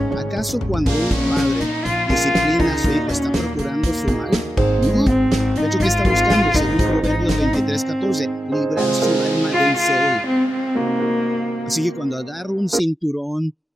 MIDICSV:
0, 0, Header, 1, 6, 480
1, 0, Start_track
1, 0, Tempo, 494641
1, 836, Time_signature, 4, 2, 24, 8
1, 12413, End_track
2, 0, Start_track
2, 0, Title_t, "Felt piano"
2, 0, Program_c, 0, 0
2, 0, Note_on_c, 0, 44, 65
2, 0, Note_on_c, 0, 51, 61
2, 84, Control_c, 0, 64, 127
2, 103, Note_on_c, 0, 68, 65
2, 104, Note_on_c, 0, 61, 73
2, 104, Note_on_c, 0, 73, 78
2, 105, Note_on_c, 0, 63, 64
2, 553, Note_off_c, 0, 44, 0
2, 554, Note_off_c, 0, 51, 0
2, 681, Note_off_c, 0, 61, 0
2, 681, Note_off_c, 0, 68, 0
2, 681, Note_off_c, 0, 73, 0
2, 682, Note_off_c, 0, 63, 0
2, 839, Note_on_c, 0, 53, 57
2, 839, Note_on_c, 0, 68, 59
2, 840, Note_on_c, 0, 46, 57
2, 840, Note_on_c, 0, 61, 65
2, 840, Note_on_c, 0, 65, 58
2, 841, Note_on_c, 0, 70, 75
2, 850, Control_c, 0, 64, 0
2, 992, Control_c, 0, 64, 127
2, 1518, Note_off_c, 0, 53, 0
2, 1519, Note_off_c, 0, 46, 0
2, 1600, Note_off_c, 0, 61, 0
2, 1600, Note_off_c, 0, 65, 0
2, 1600, Note_off_c, 0, 68, 0
2, 1600, Note_off_c, 0, 70, 0
2, 2036, Note_on_c, 0, 65, 62
2, 2037, Note_on_c, 0, 70, 74
2, 2038, Note_on_c, 0, 61, 66
2, 2038, Note_on_c, 0, 68, 61
2, 2417, Note_off_c, 0, 61, 0
2, 2417, Note_off_c, 0, 65, 0
2, 2417, Note_off_c, 0, 70, 0
2, 2418, Note_off_c, 0, 68, 0
2, 2520, Note_on_c, 0, 65, 59
2, 2520, Note_on_c, 0, 68, 61
2, 2520, Note_on_c, 0, 70, 71
2, 2523, Note_on_c, 0, 61, 62
2, 2708, Note_off_c, 0, 65, 0
2, 2708, Note_off_c, 0, 68, 0
2, 2708, Note_off_c, 0, 70, 0
2, 2709, Note_off_c, 0, 61, 0
2, 2763, Note_on_c, 0, 58, 66
2, 2763, Note_on_c, 0, 63, 66
2, 2764, Note_on_c, 0, 46, 58
2, 2764, Note_on_c, 0, 66, 63
2, 2764, Note_on_c, 0, 70, 76
2, 2768, Control_c, 0, 64, 0
2, 2932, Control_c, 0, 64, 127
2, 3440, Note_off_c, 0, 46, 0
2, 3521, Note_off_c, 0, 58, 0
2, 3521, Note_off_c, 0, 63, 0
2, 3521, Note_off_c, 0, 66, 0
2, 3521, Note_off_c, 0, 70, 0
2, 3958, Note_on_c, 0, 68, 74
2, 3960, Note_on_c, 0, 63, 63
2, 3960, Note_on_c, 0, 66, 62
2, 3963, Note_on_c, 0, 58, 72
2, 4337, Note_off_c, 0, 68, 0
2, 4338, Note_off_c, 0, 63, 0
2, 4338, Note_off_c, 0, 66, 0
2, 4339, Note_off_c, 0, 58, 0
2, 4437, Note_on_c, 0, 72, 97
2, 4438, Note_on_c, 0, 44, 73
2, 4438, Note_on_c, 0, 63, 78
2, 4438, Note_on_c, 0, 68, 82
2, 4440, Note_on_c, 0, 60, 89
2, 4441, Note_on_c, 0, 51, 73
2, 4447, Control_c, 0, 64, 0
2, 4638, Control_c, 0, 64, 127
2, 5117, Note_off_c, 0, 44, 0
2, 5118, Note_off_c, 0, 51, 0
2, 5203, Note_off_c, 0, 63, 0
2, 5203, Note_off_c, 0, 68, 0
2, 5203, Note_off_c, 0, 72, 0
2, 5204, Note_off_c, 0, 60, 0
2, 5872, Note_on_c, 0, 60, 73
2, 5874, Note_on_c, 0, 63, 63
2, 5874, Note_on_c, 0, 70, 80
2, 5878, Note_on_c, 0, 68, 69
2, 6254, Note_off_c, 0, 60, 0
2, 6255, Note_off_c, 0, 63, 0
2, 6255, Note_off_c, 0, 70, 0
2, 6257, Note_off_c, 0, 68, 0
2, 6347, Note_on_c, 0, 60, 62
2, 6347, Note_on_c, 0, 70, 73
2, 6349, Note_on_c, 0, 44, 60
2, 6349, Note_on_c, 0, 51, 64
2, 6350, Note_on_c, 0, 68, 60
2, 6351, Note_on_c, 0, 63, 61
2, 6541, Note_off_c, 0, 60, 0
2, 6541, Note_off_c, 0, 70, 0
2, 6542, Note_off_c, 0, 68, 0
2, 6543, Note_off_c, 0, 63, 0
2, 6589, Note_on_c, 0, 60, 73
2, 6590, Note_on_c, 0, 68, 66
2, 6591, Note_on_c, 0, 63, 68
2, 6592, Note_on_c, 0, 72, 76
2, 7032, Note_off_c, 0, 44, 0
2, 7032, Note_off_c, 0, 51, 0
2, 7354, Note_off_c, 0, 60, 0
2, 7354, Note_off_c, 0, 68, 0
2, 7355, Note_off_c, 0, 63, 0
2, 7355, Note_off_c, 0, 72, 0
2, 7786, Note_on_c, 0, 63, 66
2, 7787, Note_on_c, 0, 60, 74
2, 7787, Note_on_c, 0, 68, 67
2, 7790, Note_on_c, 0, 72, 79
2, 8171, Note_off_c, 0, 60, 0
2, 8171, Note_off_c, 0, 63, 0
2, 8171, Note_off_c, 0, 68, 0
2, 8173, Note_off_c, 0, 72, 0
2, 8267, Note_on_c, 0, 60, 81
2, 8267, Note_on_c, 0, 63, 77
2, 8269, Note_on_c, 0, 72, 91
2, 8270, Note_on_c, 0, 68, 73
2, 8460, Note_off_c, 0, 60, 0
2, 8461, Note_off_c, 0, 63, 0
2, 8462, Note_off_c, 0, 68, 0
2, 8462, Note_off_c, 0, 72, 0
2, 8506, Note_on_c, 0, 72, 96
2, 8507, Note_on_c, 0, 56, 88
2, 8508, Note_on_c, 0, 48, 79
2, 8508, Note_on_c, 0, 60, 80
2, 8509, Note_on_c, 0, 65, 82
2, 8510, Note_on_c, 0, 68, 78
2, 8526, Control_c, 0, 64, 0
2, 8692, Control_c, 0, 64, 127
2, 8700, Note_off_c, 0, 56, 0
2, 8700, Note_off_c, 0, 72, 0
2, 8701, Note_off_c, 0, 60, 0
2, 8702, Note_off_c, 0, 65, 0
2, 8702, Note_off_c, 0, 68, 0
2, 8747, Note_on_c, 0, 56, 90
2, 8748, Note_on_c, 0, 60, 84
2, 8751, Note_on_c, 0, 65, 85
2, 8751, Note_on_c, 0, 68, 84
2, 8752, Note_on_c, 0, 70, 102
2, 9191, Note_off_c, 0, 48, 0
2, 9512, Note_off_c, 0, 56, 0
2, 9513, Note_off_c, 0, 60, 0
2, 9514, Note_off_c, 0, 65, 0
2, 9514, Note_off_c, 0, 68, 0
2, 9515, Note_off_c, 0, 70, 0
2, 10431, Note_on_c, 0, 70, 82
2, 10433, Note_on_c, 0, 58, 76
2, 10434, Note_on_c, 0, 63, 68
2, 10435, Note_on_c, 0, 60, 68
2, 10435, Note_on_c, 0, 66, 68
2, 10436, Note_on_c, 0, 48, 68
2, 10447, Control_c, 0, 64, 0
2, 10588, Control_c, 0, 64, 127
2, 10623, Note_off_c, 0, 58, 0
2, 10623, Note_off_c, 0, 70, 0
2, 10624, Note_off_c, 0, 63, 0
2, 10624, Note_off_c, 0, 66, 0
2, 10625, Note_off_c, 0, 60, 0
2, 10670, Note_on_c, 0, 58, 80
2, 10674, Note_on_c, 0, 60, 70
2, 10674, Note_on_c, 0, 70, 84
2, 10675, Note_on_c, 0, 63, 71
2, 10675, Note_on_c, 0, 66, 76
2, 11115, Note_off_c, 0, 48, 0
2, 11434, Note_off_c, 0, 58, 0
2, 11436, Note_off_c, 0, 60, 0
2, 11436, Note_off_c, 0, 63, 0
2, 11436, Note_off_c, 0, 66, 0
2, 11436, Note_off_c, 0, 70, 0
2, 12350, Note_on_c, 0, 68, 85
2, 12351, Note_on_c, 0, 65, 82
2, 12352, Note_on_c, 0, 58, 91
2, 12354, Note_on_c, 0, 61, 88
2, 12354, Note_on_c, 0, 70, 105
2, 12363, Control_c, 0, 64, 0
2, 12413, Note_off_c, 0, 58, 0
2, 12413, Note_off_c, 0, 61, 0
2, 12413, Note_off_c, 0, 65, 0
2, 12413, Note_off_c, 0, 68, 0
2, 12413, Note_off_c, 0, 70, 0
2, 12413, End_track
3, 0, Start_track
3, 0, Title_t, "Cello"
3, 0, Program_c, 1, 42
3, 0, Note_on_c, 1, 61, 98
3, 553, Note_off_c, 1, 61, 0
3, 835, Note_on_c, 1, 58, 85
3, 1080, Note_on_c, 1, 61, 89
3, 1095, Note_off_c, 1, 58, 0
3, 1551, Note_on_c, 1, 63, 86
3, 1566, Note_off_c, 1, 61, 0
3, 1780, Note_on_c, 1, 65, 97
3, 1795, Note_off_c, 1, 63, 0
3, 2019, Note_off_c, 1, 65, 0
3, 2025, Note_on_c, 1, 65, 104
3, 2514, Note_on_c, 1, 63, 93
3, 2528, Note_off_c, 1, 65, 0
3, 2998, Note_on_c, 1, 61, 81
3, 3012, Note_off_c, 1, 63, 0
3, 3239, Note_on_c, 1, 58, 88
3, 3254, Note_off_c, 1, 61, 0
3, 3467, Note_off_c, 1, 58, 0
3, 3473, Note_on_c, 1, 58, 81
3, 4394, Note_off_c, 1, 58, 0
3, 4684, Note_on_c, 1, 56, 94
3, 4902, Note_off_c, 1, 56, 0
3, 4920, Note_on_c, 1, 60, 99
3, 5408, Note_on_c, 1, 63, 98
3, 5422, Note_off_c, 1, 60, 0
3, 5649, Note_on_c, 1, 65, 99
3, 5664, Note_off_c, 1, 63, 0
3, 5881, Note_off_c, 1, 65, 0
3, 5894, Note_on_c, 1, 65, 108
3, 6363, Note_on_c, 1, 63, 102
3, 6377, Note_off_c, 1, 65, 0
3, 6838, Note_off_c, 1, 63, 0
3, 6845, Note_on_c, 1, 63, 88
3, 7063, Note_off_c, 1, 63, 0
3, 7083, Note_on_c, 1, 63, 97
3, 7326, Note_on_c, 1, 60, 89
3, 7341, Note_off_c, 1, 63, 0
3, 8280, Note_off_c, 1, 60, 0
3, 9244, Note_on_c, 1, 65, 105
3, 9462, Note_off_c, 1, 65, 0
3, 9481, Note_on_c, 1, 65, 109
3, 9924, Note_off_c, 1, 65, 0
3, 9963, Note_on_c, 1, 60, 92
3, 10181, Note_off_c, 1, 60, 0
3, 10193, Note_on_c, 1, 60, 90
3, 10439, Note_on_c, 1, 58, 94
3, 10454, Note_off_c, 1, 60, 0
3, 11396, Note_off_c, 1, 58, 0
3, 12413, End_track
4, 0, Start_track
4, 0, Title_t, "Upright bass"
4, 0, Program_c, 2, 32
4, 119, Note_on_c, 2, 32, 83
4, 314, Note_off_c, 2, 32, 0
4, 360, Note_on_c, 2, 32, 71
4, 555, Note_off_c, 2, 32, 0
4, 602, Note_on_c, 2, 32, 71
4, 796, Note_off_c, 2, 32, 0
4, 839, Note_on_c, 2, 34, 88
4, 1034, Note_off_c, 2, 34, 0
4, 1076, Note_on_c, 2, 34, 93
4, 1272, Note_off_c, 2, 34, 0
4, 1320, Note_on_c, 2, 34, 83
4, 1515, Note_off_c, 2, 34, 0
4, 1558, Note_on_c, 2, 46, 89
4, 1754, Note_off_c, 2, 46, 0
4, 1797, Note_on_c, 2, 34, 100
4, 1993, Note_off_c, 2, 34, 0
4, 2037, Note_on_c, 2, 34, 86
4, 2233, Note_off_c, 2, 34, 0
4, 2279, Note_on_c, 2, 34, 82
4, 2474, Note_off_c, 2, 34, 0
4, 2521, Note_on_c, 2, 37, 79
4, 2715, Note_off_c, 2, 37, 0
4, 2760, Note_on_c, 2, 39, 87
4, 2954, Note_off_c, 2, 39, 0
4, 3003, Note_on_c, 2, 39, 89
4, 3196, Note_off_c, 2, 39, 0
4, 3241, Note_on_c, 2, 39, 94
4, 3435, Note_off_c, 2, 39, 0
4, 3483, Note_on_c, 2, 51, 85
4, 3676, Note_off_c, 2, 51, 0
4, 3720, Note_on_c, 2, 39, 94
4, 3914, Note_off_c, 2, 39, 0
4, 3956, Note_on_c, 2, 39, 90
4, 4152, Note_off_c, 2, 39, 0
4, 4198, Note_on_c, 2, 39, 88
4, 4393, Note_off_c, 2, 39, 0
4, 4437, Note_on_c, 2, 32, 91
4, 4829, Note_off_c, 2, 32, 0
4, 4916, Note_on_c, 2, 32, 95
4, 5111, Note_off_c, 2, 32, 0
4, 5157, Note_on_c, 2, 32, 93
4, 5352, Note_off_c, 2, 32, 0
4, 5394, Note_on_c, 2, 44, 84
4, 5591, Note_off_c, 2, 44, 0
4, 5627, Note_on_c, 2, 32, 109
4, 5826, Note_off_c, 2, 32, 0
4, 5870, Note_on_c, 2, 32, 92
4, 6068, Note_off_c, 2, 32, 0
4, 6110, Note_on_c, 2, 32, 92
4, 6308, Note_off_c, 2, 32, 0
4, 6352, Note_on_c, 2, 30, 88
4, 6549, Note_off_c, 2, 30, 0
4, 6589, Note_on_c, 2, 32, 91
4, 6787, Note_off_c, 2, 32, 0
4, 6825, Note_on_c, 2, 32, 87
4, 7025, Note_off_c, 2, 32, 0
4, 7070, Note_on_c, 2, 32, 94
4, 7268, Note_off_c, 2, 32, 0
4, 7307, Note_on_c, 2, 44, 99
4, 7506, Note_off_c, 2, 44, 0
4, 12413, End_track
5, 0, Start_track
5, 0, Title_t, "Downlifter"
5, 0, Program_c, 3, 103
5, 835, Note_on_c, 3, 60, 69
5, 4673, Note_off_c, 3, 60, 0
5, 8510, Note_on_c, 3, 60, 80
5, 12351, Note_off_c, 3, 60, 0
5, 12413, End_track
6, 0, Start_track
6, 0, Title_t, "Drums"
6, 115, Note_on_c, 9, 48, 56
6, 212, Note_off_c, 9, 48, 0
6, 355, Note_on_c, 9, 47, 69
6, 452, Note_off_c, 9, 47, 0
6, 477, Note_on_c, 9, 45, 66
6, 574, Note_off_c, 9, 45, 0
6, 593, Note_on_c, 9, 43, 85
6, 690, Note_off_c, 9, 43, 0
6, 716, Note_on_c, 9, 43, 73
6, 813, Note_off_c, 9, 43, 0
6, 836, Note_on_c, 9, 36, 102
6, 838, Note_on_c, 9, 49, 87
6, 933, Note_off_c, 9, 36, 0
6, 935, Note_off_c, 9, 49, 0
6, 1077, Note_on_c, 9, 36, 88
6, 1079, Note_on_c, 9, 42, 69
6, 1174, Note_off_c, 9, 36, 0
6, 1176, Note_off_c, 9, 42, 0
6, 1323, Note_on_c, 9, 42, 84
6, 1326, Note_on_c, 9, 38, 101
6, 1420, Note_off_c, 9, 42, 0
6, 1423, Note_off_c, 9, 38, 0
6, 1560, Note_on_c, 9, 42, 68
6, 1657, Note_off_c, 9, 42, 0
6, 1803, Note_on_c, 9, 42, 88
6, 1900, Note_off_c, 9, 42, 0
6, 2037, Note_on_c, 9, 36, 85
6, 2043, Note_on_c, 9, 42, 61
6, 2134, Note_off_c, 9, 36, 0
6, 2140, Note_off_c, 9, 42, 0
6, 2282, Note_on_c, 9, 38, 112
6, 2284, Note_on_c, 9, 42, 95
6, 2379, Note_off_c, 9, 38, 0
6, 2381, Note_off_c, 9, 42, 0
6, 2520, Note_on_c, 9, 36, 87
6, 2520, Note_on_c, 9, 46, 67
6, 2617, Note_off_c, 9, 36, 0
6, 2617, Note_off_c, 9, 46, 0
6, 2759, Note_on_c, 9, 42, 91
6, 2760, Note_on_c, 9, 36, 98
6, 2856, Note_off_c, 9, 42, 0
6, 2857, Note_off_c, 9, 36, 0
6, 2999, Note_on_c, 9, 42, 72
6, 3003, Note_on_c, 9, 38, 36
6, 3096, Note_off_c, 9, 42, 0
6, 3100, Note_off_c, 9, 38, 0
6, 3239, Note_on_c, 9, 42, 85
6, 3242, Note_on_c, 9, 38, 107
6, 3336, Note_off_c, 9, 42, 0
6, 3339, Note_off_c, 9, 38, 0
6, 3481, Note_on_c, 9, 42, 68
6, 3578, Note_off_c, 9, 42, 0
6, 3721, Note_on_c, 9, 36, 85
6, 3722, Note_on_c, 9, 42, 97
6, 3819, Note_off_c, 9, 36, 0
6, 3819, Note_off_c, 9, 42, 0
6, 3957, Note_on_c, 9, 36, 87
6, 3960, Note_on_c, 9, 42, 69
6, 4054, Note_off_c, 9, 36, 0
6, 4057, Note_off_c, 9, 42, 0
6, 4197, Note_on_c, 9, 38, 118
6, 4199, Note_on_c, 9, 42, 90
6, 4294, Note_off_c, 9, 38, 0
6, 4296, Note_off_c, 9, 42, 0
6, 4438, Note_on_c, 9, 57, 69
6, 4439, Note_on_c, 9, 36, 106
6, 4535, Note_off_c, 9, 57, 0
6, 4536, Note_off_c, 9, 36, 0
6, 4682, Note_on_c, 9, 42, 89
6, 4779, Note_off_c, 9, 42, 0
6, 4913, Note_on_c, 9, 42, 75
6, 4915, Note_on_c, 9, 36, 94
6, 5010, Note_off_c, 9, 42, 0
6, 5012, Note_off_c, 9, 36, 0
6, 5157, Note_on_c, 9, 42, 91
6, 5160, Note_on_c, 9, 38, 104
6, 5255, Note_off_c, 9, 42, 0
6, 5257, Note_off_c, 9, 38, 0
6, 5391, Note_on_c, 9, 42, 75
6, 5488, Note_off_c, 9, 42, 0
6, 5633, Note_on_c, 9, 42, 92
6, 5730, Note_off_c, 9, 42, 0
6, 5870, Note_on_c, 9, 36, 90
6, 5873, Note_on_c, 9, 42, 70
6, 5967, Note_off_c, 9, 36, 0
6, 5970, Note_off_c, 9, 42, 0
6, 6114, Note_on_c, 9, 38, 117
6, 6116, Note_on_c, 9, 42, 91
6, 6211, Note_off_c, 9, 38, 0
6, 6213, Note_off_c, 9, 42, 0
6, 6352, Note_on_c, 9, 36, 90
6, 6353, Note_on_c, 9, 46, 66
6, 6449, Note_off_c, 9, 36, 0
6, 6450, Note_off_c, 9, 46, 0
6, 6590, Note_on_c, 9, 36, 111
6, 6591, Note_on_c, 9, 42, 87
6, 6687, Note_off_c, 9, 36, 0
6, 6688, Note_off_c, 9, 42, 0
6, 6828, Note_on_c, 9, 42, 76
6, 6925, Note_off_c, 9, 42, 0
6, 7074, Note_on_c, 9, 42, 89
6, 7077, Note_on_c, 9, 38, 105
6, 7171, Note_off_c, 9, 42, 0
6, 7174, Note_off_c, 9, 38, 0
6, 7309, Note_on_c, 9, 42, 73
6, 7406, Note_off_c, 9, 42, 0
6, 12413, End_track
0, 0, End_of_file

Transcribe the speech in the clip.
¿Acaso cuando un padre disciplina a su hijo está procurando su mal? No. De hecho, ¿qué está buscando? Según Proverbios 23:14, librar su alma del Seol. Así que cuando agarro un cinturón